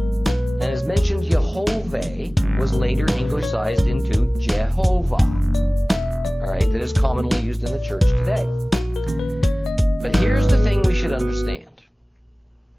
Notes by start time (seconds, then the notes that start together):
Already playing: G#1 F#3 G#3 B3 A#4
0.12 shaker
0.26 B1 B4, snare, closed hi-hat, shaker
0.47 shaker
0.61 C#5, low conga, shaker
0.82 shaker
0.96 D#2 G#4, kick, closed hi-hat, shaker
1.18 shaker
1.31 kick, closed hi-hat, shaker
1.33 shaker
1.53 high conga, shaker
1.67 F#1, snare, closed hi-hat, shaker
1.89 shaker
2.01 closed hi-hat, low conga, shaker
2.25 shaker
2.37 G#1 D3 F#3 G#3 C#4, kick, closed hi-hat, shaker
2.60 shaker
2.72 A#4, shaker
2.95 shaker
3.07 A#1 B4, snare, closed hi-hat, shaker
3.29 shaker
3.43 C#5, low conga, shaker
3.64 shaker
3.78 B1 D3 F#3 G#3 C#4 A#4, kick, closed hi-hat, shaker
3.99 shaker
4.13 kick, closed hi-hat, shaker
4.35 high conga, shaker
4.49 E1, snare, closed hi-hat, shaker
4.71 shaker
4.83 kick, closed hi-hat, low conga, shaker
4.84 shaker
5.07 shaker
5.19 F#1 E3 A#3 D4, kick, closed hi-hat, shaker
5.42 shaker
5.54 D5, shaker
5.77 shaker
5.90 E1 E5, snare, closed hi-hat, shaker
6.11 shaker
6.25 D5, low conga, shaker
6.46 shaker
6.61 D2 A4, kick, closed hi-hat, shaker
6.82 shaker
6.95 kick, closed hi-hat, shaker
6.97 shaker
7.18 high conga, shaker
7.31 A1, snare, closed hi-hat, shaker
7.54 shaker
7.65 D5, closed hi-hat, low conga, shaker
7.88 shaker
8.01 B1 B4, kick, closed hi-hat, shaker
8.24 shaker
8.36 A#4, shaker
8.59 shaker
8.72 A#1 F#4, snare, closed hi-hat, shaker
8.94 A#4, shaker
9.06 D#3 A#3 C#4, low conga, shaker
9.19 B4
9.29 shaker
9.43 F#1 C#5, kick, closed hi-hat, shaker
9.64 D#5, shaker
9.78 kick, closed hi-hat, shaker
9.80 shaker
10.00 high conga, shaker
10.13 G#1 F#3 G#3 B3 D#4 B4, snare, closed hi-hat, shaker
10.36 shaker
10.49 B3 G#4, kick, closed hi-hat, low conga, shaker
10.72 shaker
10.84 G#1 B3 F#4, kick, closed hi-hat, shaker
11.07 high conga, shaker
11.19 B3 F#4, shaker
11.42 shaker